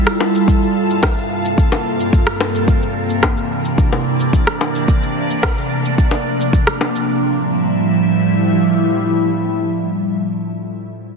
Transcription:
0.00 0.45 G3 medium
0.00 0.45 E4 medium
0.00 2.64 F4 medium
0.00 2.63 A4 medium
0.07 cross-stick medium
0.07 shaker soft
0.20 high bongo medium
0.35 shaker medium
0.47 2.66 G2 medium
0.47 5.94 C3 medium
0.47 7.04 A#3 medium
0.47 kick medium
0.47 shaker soft
0.63 shaker soft
0.90 shaker medium
1.03 kick medium
1.03 cross-stick medium
1.03 high bongo medium
1.03 shaker soft
1.18 shaker soft
1.45 shaker medium
1.58 kick medium
1.58 shaker soft
1.72 high bongo medium
1.72 shaker soft
2.00 shaker medium
2.13 kick medium
2.13 shaker soft
2.27 cross-stick medium
2.27 shaker soft
2.41 high bongo medium
2.55 shaker medium
2.68 4.86 E3 medium
2.68 7.05 D4 medium
2.68 kick medium
2.68 shaker soft
2.82 shaker soft
3.10 shaker medium
3.23 kick medium
3.23 cross-stick medium
3.23 high bongo medium
3.23 shaker soft
3.37 shaker soft
3.65 shaker medium
3.78 kick medium
3.78 shaker soft
3.92 high bongo medium
3.92 shaker soft
4.20 shaker medium
4.33 kick medium
4.33 shaker soft
4.47 cross-stick medium
4.47 shaker soft
4.61 high bongo medium
4.75 shaker medium
4.88 5.97 A3 medium
4.88 kick medium
4.88 shaker soft
5.03 shaker soft
5.30 shaker medium
5.43 kick medium
5.43 cross-stick medium
5.43 high bongo medium
5.43 shaker soft
5.58 shaker soft
5.85 shaker medium
5.98 7.08 C3 medium
5.98 7.07 F3 medium
5.98 kick medium
5.98 shaker soft
6.11 high bongo medium
6.11 shaker soft
6.41 shaker medium
6.53 kick medium
6.53 shaker soft
6.67 cross-stick medium
6.67 shaker soft
6.81 high bongo medium
6.95 shaker medium
7.07 10.04 A2 medium
7.07 10.04 F3 medium
7.07 10.04 G3 medium
7.07 10.04 E4 medium

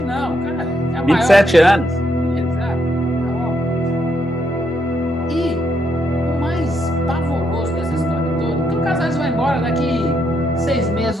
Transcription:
0.00 11.14 E2 medium
0.00 3.10 A2 medium
0.00 11.14 B2 medium
0.00 11.14 B3 medium
0.00 11.14 E5 medium
5.92 11.14 E3 medium
5.92 11.14 E5 medium
7.92 11.14 D#3 medium

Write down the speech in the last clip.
que não, cara. É 27 maior... anos. Exato, é homem. E o mais pavoroso dessa história toda, porque o Casares vai embora daqui seis meses,